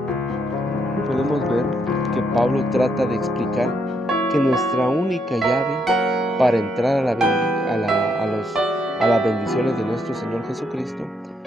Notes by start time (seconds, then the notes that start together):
0.08 C#2
0.30 G#2
0.52 C#3
0.74 G#2
0.97 G#3
1.19 G#2
1.41 F3
1.64 G#2
1.87 C#2
2.08 G#2
2.31 C#3
2.53 G#2
2.76 G#3
2.98 G#2
3.21 F3
3.43 G#2
3.65 F#3 A#3 C#4
4.09 E4 C#5
4.53 F#4 C#5
5.42 A#4 E5
5.87 F#3 A#3 C#4 A#4 F#5
7.21 E3 G3 B3 B4 G5
7.88 G4 E5
8.56 F#4 D5
9.01 G4 E5
9.46 E3 G3 B3